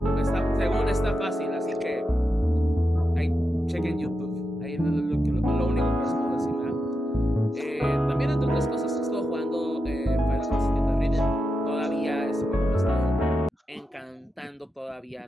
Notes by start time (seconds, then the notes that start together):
Already playing: F#1 F#3 A3 C#4 E4 G#4
0.05 C#4 A4
0.27 E4 C#5
0.39 F#4 D#5
0.61 G#4 E5
0.72 A4 F#5
2.08 B1 A3 C#4 D#4
2.30 A1
2.42 D#2
2.77 E2
3.77 F#3 D#4 G#4
4.78 E2 F3 G#3 D4
5.12 D2
5.33 A1
5.44 A1 B3 C#4 E4
5.48 G#4
5.77 B3 C#4 E4
5.81 G#4
7.14 A1
7.36 A2
7.80 C#2 B3 D#4 E4
7.84 G#4
8.16 C#2
8.47 B3 D#4 E4
8.52 A#4
8.58 B4
9.85 G#1
10.05 G#1 E5
10.19 G#5
10.40 D#5
10.50 F#1 A3 C#4 E4 G#4
11.18 A3 C#4 E4 A4
11.86 B4
12.08 C#5
12.20 D#5
12.53 F#1 C#5
12.75 F#2 A4
12.85 B1 A3 C#4 D#4 F#4
13.18 D#2 A3 C#4 D#4 F#4